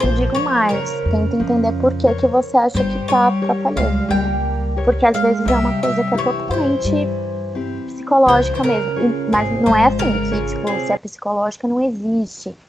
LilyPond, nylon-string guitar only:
\new Staff \with { instrumentName = "Nylon-string guitar" } { \time 4/4 \key c \phrygian \tempo 4 = 88 bes4 <bes' c'' des''>4 f4 <bes' c'' des''>4 | g4 <g' bes' des''>4 g4 <g' bes' des''>4 | c4 <c e' g'>4 g4 <c' e' g'>4 | des4 <f' aes' des''>4 aes4 <f' aes' des''>4 | }